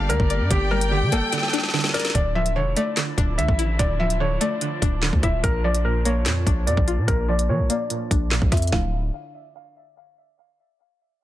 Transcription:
Already playing: G1 G3 A#3 D4 G4 D5
0.09 D2 D3 A#4, closed hi-hat
0.20 G1, kick
0.30 D5, closed hi-hat
0.40 G2
0.51 G1 D3 G4 G5, kick, closed hi-hat
0.71 G3 A#4
0.81 closed hi-hat
0.91 D3 G4
1.02 D3
1.12 G1 A#3 A4, closed hi-hat
1.32 D3, snare, closed hi-hat
1.38 snare
1.43 snare
1.48 snare
1.53 D4, snare, closed hi-hat
1.58 snare
1.63 snare
1.69 snare
1.74 D3, snare
1.79 snare
1.84 snare
1.89 snare
1.94 A#4 D5, snare, closed hi-hat
2.00 snare, closed hi-hat
2.05 snare, closed hi-hat
2.10 snare, closed hi-hat
2.15 D1 D3 F3 D4 E4 D5, kick, closed hi-hat
2.35 F3 E5
2.46 closed hi-hat
2.56 E1 D3 C#5
2.77 A3 D5, closed hi-hat
2.97 D3, snare, clap, closed hi-hat
3.18 D1 D4, kick, closed hi-hat
3.38 D2 D3 E5, closed hi-hat
3.48 A1, kick
3.59 E4, closed hi-hat
3.79 D1 D3 D5, kick, closed hi-hat
3.99 F3 E5
4.10 closed hi-hat
4.20 D3 C#5
4.41 A3 D5, closed hi-hat
4.61 D3, closed hi-hat
4.82 D1 D4, kick, closed hi-hat
5.02 D3, snare, clap
5.13 D2, kick
5.23 D1 E4 E5, kick, cross-stick, closed hi-hat
5.43 A#1 A#2 A#3 A#4, kick, closed hi-hat
5.64 F3 D5
5.75 closed hi-hat
5.85 A#2 A#4
6.05 A#3 C#5, closed hi-hat
6.26 F2 A#2, snare, clap, closed hi-hat
6.47 A#1 D4, kick, closed hi-hat
6.67 F2 A#2 D5, closed hi-hat
6.77 A#1, kick
6.88 F4, closed hi-hat
6.98 A#2
7.08 A#1 A#2 A#4, kick, closed hi-hat
7.28 F3 D5
7.39 closed hi-hat
7.49 A#2 F3 C#5
7.59 A#1
7.70 A#3 D5, closed hi-hat
7.90 A#2, closed hi-hat
8.11 A#1 D4, kick, closed hi-hat
8.31 A#2, snare, clap
8.42 A#1, kick
8.52 F2 F4 E5, kick, cross-stick, snare, closed hi-hat
8.57 closed hi-hat
8.62 closed hi-hat
8.67 closed hi-hat
8.72 D1 D3 F3 A3 D4 E4 F4 F5, kick, snare

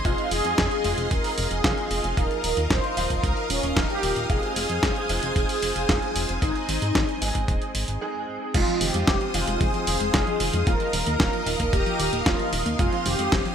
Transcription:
Already playing: G#4 D#5 C6
0.05 F1 G#3 C4 D#4 F4 F5, kick, closed hi-hat
0.18 closed hi-hat
0.31 F1 G#4, open hi-hat
0.45 F2, closed hi-hat
0.58 F1, kick, snare, closed hi-hat
0.71 closed hi-hat
0.84 F1 G#3 C4 D#4 F4, open hi-hat
0.98 F1, closed hi-hat
1.11 D#1 A#4, kick, closed hi-hat
1.24 open hi-hat
1.38 F1, open hi-hat
1.51 F1 G#4, closed hi-hat
1.64 F1 G#3 C4 D#4 F4, kick, snare, closed hi-hat
1.78 closed hi-hat
1.91 F1 G#4, open hi-hat
2.04 F1, closed hi-hat
2.17 D#1 F3 A#3 D#4 F4 A#4 D#6, kick, closed hi-hat
2.31 closed hi-hat
2.44 D#1, open hi-hat
2.57 D#2, closed hi-hat
2.70 D#1 C5, kick, snare, closed hi-hat
2.84 closed hi-hat
2.97 D#1 F3 A#3 D#4 F4, open hi-hat
3.10 D#1, kick, closed hi-hat
3.24 C#2 A#4, kick, closed hi-hat
3.37 closed hi-hat
3.50 D#1 C#4, open hi-hat
3.63 D#1, closed hi-hat
3.77 D#1 F3 A#3 D#4 F4, kick, snare, closed hi-hat
3.90 G4, closed hi-hat
4.03 D#1, open hi-hat
4.16 D#1, closed hi-hat
4.30 F1 G#3 C4 D#4 F4 G#4 C5 G#5, kick, closed hi-hat
4.43 closed hi-hat
4.56 F1, open hi-hat
4.70 F2, closed hi-hat
4.83 F1, kick, snare, closed hi-hat
4.96 closed hi-hat
5.09 F1 G#3 C4 D#4 F4, open hi-hat
5.23 F1, closed hi-hat
5.36 D#1 G#4, kick, closed hi-hat
5.49 open hi-hat
5.62 F1, open hi-hat
5.76 F1, closed hi-hat
5.89 F1 G#3 C4 D#4 F4, kick, snare, closed hi-hat
6.02 closed hi-hat
6.16 F1, open hi-hat
6.29 F1, closed hi-hat
6.42 G#1 G#3 C4 D#4 G#4 D#5, kick, closed hi-hat
6.55 closed hi-hat
6.69 G#1, open hi-hat
6.82 G#2, closed hi-hat
6.95 G#1, kick, snare, closed hi-hat
7.09 closed hi-hat
7.22 G#1 G#3 C4 D#4 G#4, open hi-hat
7.35 G#1, kick, closed hi-hat
7.48 D#1, kick, closed hi-hat
7.62 closed hi-hat
7.75 G#1, open hi-hat
7.88 G#1, closed hi-hat
8.01 G#3 C4 D#4 G#4
8.54 F1 G#3 C4 D#4 F4 C5 F5 C6 D#6, kick, closed hi-hat, crash
8.68 F3, closed hi-hat
8.81 F1 D#3 G4, open hi-hat
8.94 F2 G#3, closed hi-hat
9.07 F1 G#3, kick, snare, closed hi-hat
9.21 F3, closed hi-hat
9.34 F1 D#3 G#3 C4 D#4 F4, open hi-hat
9.47 F1 G#3, closed hi-hat
9.61 F1 G#3 G#4, kick, closed hi-hat
9.74 F3, closed hi-hat
9.87 F1 D#3, open hi-hat
10.01 F1 G#3, closed hi-hat
10.14 F1 G#3 C4 D#4 F4, kick, snare, closed hi-hat
10.27 F3, closed hi-hat
10.40 F1 D#3, open hi-hat
10.53 F2 G#3, closed hi-hat
10.67 D#1 F3 A#3 D#4 F4 A#4 D#5 D#6, kick, closed hi-hat
10.80 F3, closed hi-hat
10.93 D#1 D#3, open hi-hat
11.07 D#2 A#3, closed hi-hat
11.20 D#1 A#3, kick, snare, closed hi-hat
11.33 F3, closed hi-hat
11.46 D#1 D#3 F3 A#3 D#4 F4, open hi-hat
11.60 D#1 A#3, kick, closed hi-hat
11.73 D#1 A#3 G4, kick, closed hi-hat
11.86 F3, closed hi-hat
11.99 D#1 D#3, open hi-hat
12.13 D#1 A#3, closed hi-hat
12.26 D#1 F3 A#3 D#4 F4, kick, snare, closed hi-hat
12.39 F3, closed hi-hat
12.52 D#1 D#3, open hi-hat
12.66 D#2 A#3, closed hi-hat
12.79 F1 G#3 C4 D#4 F4 C5 C6 D#6, kick, closed hi-hat
12.92 F3, closed hi-hat
13.06 F1 D#3 G4, open hi-hat
13.19 F2 G#3, closed hi-hat
13.32 F1 G#3, kick, snare, closed hi-hat
13.45 F3, closed hi-hat

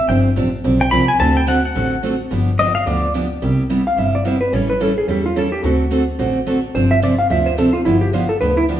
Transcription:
0.09 G1 C3 F3 C4 D4 G4 G5
0.36 A1 C3 F3 C4 D4 G4
0.64 B1 C3 F3 C4 D4 G4
0.81 G5
0.91 C2 C3 F3 C4 D4 G4 B5
1.08 G#5
1.19 D2 D3 A3 C4 F#4 A4 A5
1.37 G5
1.47 D3 A3 C4 F#4 A4 F#5
1.65 F#5
1.75 A1 D3 A3 C4 F#4 A4
2.03 D3 A3 C4 F#4 A4
2.31 G1 D3 F3 B3 D4 G4
2.59 D3 F3 B3 D4 G4 D#5
2.75 F5
2.86 D2 D3 F3 B3 D4 G4 D5
3.14 D3 F3 B3 D4 G4
3.42 C2 C3 G3 B3 E4 G4
3.69 C3 G3 B3 E4 G4
3.87 F5
3.97 G1 C3 G3 B3 E4 G4 E5
4.15 D5
4.25 C3 G3 B3 E4 G4 C5
4.41 B4
4.52 A1 E3 G3 C#4 E4 A4 C#5
4.70 B4
4.80 E3 G3 C#4 E4 A4
4.98 G#4
5.08 E2 E3 G3 C#4 E4 G4 A4
5.26 F4
5.36 E3 G3 C#4 E4 A4
5.52 G4
5.63 D2 D3 A3 C4 F#4 A4
5.91 D3 A3 C4 F#4 A4
6.19 A1 D3 A3 C4 F#4 A4
6.46 D3 A3 C4 F#4 A4
6.75 G1 C3 F3 C4 D4 G4 C5
6.91 E5
7.02 C3 F3 C4 D4 G4 D5
7.19 F5
7.30 D2 C3 F3 C4 D4 G4 E5
7.46 C5
7.58 C3 F3 C4 D4 G4 A4
7.73 F4
7.85 G1 D3 F3 B3 D4 E4 G4
8.01 G4
8.13 D3 F3 B3 D4 F4 G4
8.29 A4
8.41 D2 D3 F3 B3 D4 G4 B4
8.57 E4
8.68 D3 F3 B3 D4 G4

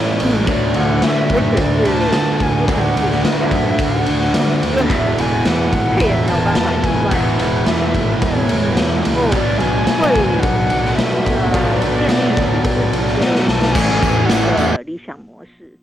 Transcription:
Already playing: A2 E3 A3 C#4 E4 A4 C#5 E5 C#6
0.20 A1, ride
0.47 D2 D3 A3 D4 F#4 A4 D5 F#5 B5, kick, ride
0.74 D2 F#5, ride
1.02 D3 E5, snare, ride
1.30 F#2, kick, ride
1.57 D2 D5, kick, ride
1.85 D2 D3 A3 D4 A5, ride
1.99 snare
2.12 D3 A3 D4, snare, ride
2.40 D2 G#5, kick, ride
2.67 D2 D3 A3 D4 F#4, kick, ride
2.72 F#5
2.96 D2, ride
3.11 snare
3.24 D3 E5, snare, ride
3.51 F#2, kick, ride
3.79 D2, kick, ride
3.84 F#5
4.06 D2 D3 A3 D4, ride
4.21 snare
4.34 D3 A3 D4, snare, ride
4.63 D#2, ride
4.89 E1 E2 B2 E3 G#3 B3 E4 B4 E5, kick, ride
5.18 E1 G#5, ride
5.46 E2 F#5, snare, ride
5.72 G#1, kick, ride
6.00 E1 E5, kick, ride
6.27 E1 E2 B2 E3 A5, ride
6.55 E2 B2 E3, snare, ride
6.84 E1 G#5, kick, ride
7.11 E1 E2 B2 E3 G#3 B3 E4 F#5, kick, ride
7.39 E1, ride
7.66 E2 E5, snare, ride
7.94 G#1, kick, ride
8.22 E1 C#5, kick, ride
8.49 E1 E2 B2 E3, ride
8.77 E2 B2 E3, snare, ride
9.05 C#2, ride
9.32 B1 B2 F#3 B3 A4 D5 F#5, kick, ride
9.37 D4
9.58 B1 G#5, ride
9.87 B2, snare, ride
10.15 D2, kick, ride
10.40 B1 F#5, kick, ride
10.70 B1 B2 F#3 B3, ride
10.85 snare
10.96 B2 F#3 E5, snare, ride
11.00 B3
11.26 B1, kick, ride
11.52 B1 B2 F#3 B3 D5, kick, ride
11.57 B3 D4
11.82 B1, ride
12.09 B2, snare, ride
12.37 D2, kick, ride
12.64 B1, kick, ride
12.92 B1 B2 F#3 B3, ride
13.07 snare
13.20 B2 F#3 B3 F#5, snare
13.35 snare
13.48 B1 A5, snare
13.62 snare
13.72 A1 A2 E3 A3 C#4 A4 E5 G#5, kick, crash, tambourine
13.77 E3 A3 C#4 E4
13.89 snare
14.01 E2 A2 E3 A3 C#4 E4, kick, tambourine, crash
14.16 A3 C#4 E4
14.26 A1 A2 E3 F#5, snare, crash
14.30 E3 A3 C#4 E4, tambourine
14.44 E3 A3
14.57 E2 E3 A3 C#4 E4, tambourine, crash
14.71 E3 A3, muted overdriven electric guitar stroke

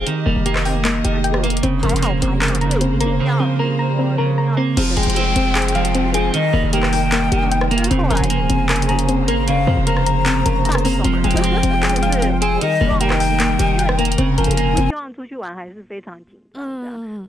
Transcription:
0.06 D#3 A#3 G4 D#5, closed hi-hat
0.26 F1 G3 A#3
0.36 F1
0.46 A#3 G4, closed hi-hat
0.56 cross-stick, clap
0.65 G5, open hi-hat
0.85 A#3, clap, closed hi-hat
1.04 F1 D#3 G4, closed hi-hat
1.24 G5, closed hi-hat
1.34 cross-stick
1.43 A#3, closed hi-hat
1.50 closed hi-hat
1.57 closed hi-hat
1.63 F1 C#3 C4 C5, closed hi-hat
1.83 F1 F3 A#4, closed hi-hat
1.89 F1, closed hi-hat
1.96 closed hi-hat
2.02 A#3, closed hi-hat
2.12 D#1
2.22 F1 C4, closed hi-hat
2.42 A#4, clap, closed hi-hat
2.48 closed hi-hat
2.55 closed hi-hat
2.61 C#3 A#5, closed hi-hat
2.71 closed hi-hat
2.81 C4, closed hi-hat
2.91 G#1
3.00 A#3 A#4, closed hi-hat
3.06 F1
3.20 C#3
3.40 F3 C4
3.59 A#3 A#4
3.79 A#5
3.99 C4
4.18 C#3 A#4
4.38 A#5
4.57 A#3 C4
4.77 F1 F3 G#3 C4 F4 C5, closed hi-hat, crash, downlifter
4.97 F1 G#3 G#4 G5, closed hi-hat
5.03 F1, closed hi-hat
5.10 closed hi-hat
5.16 C4, closed hi-hat
5.36 F1 C4, closed hi-hat
5.55 G#4, clap, closed hi-hat
5.62 closed hi-hat
5.68 closed hi-hat
5.75 F3 F5, closed hi-hat
5.85 closed hi-hat
5.95 C4, closed hi-hat
6.14 C4 G#4 G#5, closed hi-hat
6.34 D#3 G3 D#4 A#4 D#5, closed hi-hat
6.53 F1 G3 A#3
6.63 F1
6.73 A#3 G4 G5, closed hi-hat
6.83 cross-stick, clap
6.93 G5, open hi-hat
7.12 A#3, clap, closed hi-hat
7.32 F1 D#3 G4, closed hi-hat
7.51 G5, closed hi-hat
7.61 cross-stick
7.71 A#3, closed hi-hat
7.78 closed hi-hat
7.84 closed hi-hat
7.91 F1 C#3 A#3 C4 C5, closed hi-hat
8.10 F1 F3 A#4 G#5, closed hi-hat
8.17 F1, closed hi-hat
8.24 closed hi-hat
8.30 A#3, closed hi-hat
8.40 D#1
8.50 F1 C4, closed hi-hat
8.69 A#4, clap, closed hi-hat
8.76 closed hi-hat
8.82 closed hi-hat
8.89 C#3 A#5, closed hi-hat
8.99 closed hi-hat
9.08 C4, closed hi-hat
9.28 G#1 A#3 A#4 A#5, closed hi-hat
9.47 F1 C#3 F5, closed hi-hat
9.67 F2 F3 C4
9.77 F1
9.87 A#3 A#4 A#5, closed hi-hat
9.97 cross-stick
10.06 A#5, closed hi-hat
10.26 C4, clap, closed hi-hat
10.46 F1 C#3 A#4, closed hi-hat
10.65 A#5, closed hi-hat
10.72 cross-stick, closed hi-hat
10.78 closed hi-hat
10.85 A#3 C4, open hi-hat
11.04 F1 F3 G#3 C4 F4, closed hi-hat
11.24 F1 G#3 G#4 G5, closed hi-hat
11.31 F1, closed hi-hat
11.37 closed hi-hat
11.44 C4, closed hi-hat
11.63 F1 C4, closed hi-hat
11.83 G#4, clap, closed hi-hat
11.89 closed hi-hat
11.96 closed hi-hat
12.02 F3 F5, closed hi-hat
12.12 closed hi-hat
12.22 C4, closed hi-hat
12.42 C4 G#4 G#5, closed hi-hat
12.61 D#3 G3 D#4 A#4 D#5, closed hi-hat
12.81 F1 G3 A#3
12.91 F1
13.00 A#3 G4 G5, closed hi-hat
13.10 cross-stick, clap
13.20 G5, open hi-hat
13.40 A#3, clap, closed hi-hat
13.59 F1 D#3 G4, closed hi-hat
13.79 G5, closed hi-hat
13.89 cross-stick
13.98 A#3, closed hi-hat
14.05 closed hi-hat
14.12 closed hi-hat
14.18 F1 C#3 C4, closed hi-hat
14.38 F1 F3 A#4 G#5, closed hi-hat
14.44 F1, closed hi-hat
14.51 closed hi-hat
14.57 A#3, closed hi-hat
14.67 D#1
14.77 F1 C4, closed hi-hat

